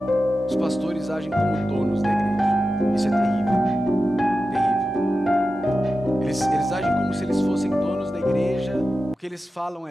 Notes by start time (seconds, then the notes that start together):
Already playing: C2 G3 C4 D#4 D5 D#5
0.08 C5
0.50 G3 C4 D#4
1.32 G#1 F5
1.73 G#3 C4 F4
2.04 G#5
2.39 G5
2.80 G#3 C4 F4
3.12 F5
3.47 B1 G5
3.86 G3 D4 F4
4.19 G#5
4.55 G5
4.94 G3 D4 F4
5.26 F5
5.63 C2 D#5
6.04 G3 C4 D#4
6.41 G5
6.83 G1 F5
7.29 G3 B3 D4
7.72 D5
8.22 C2 C5
8.74 G3 C4 D#4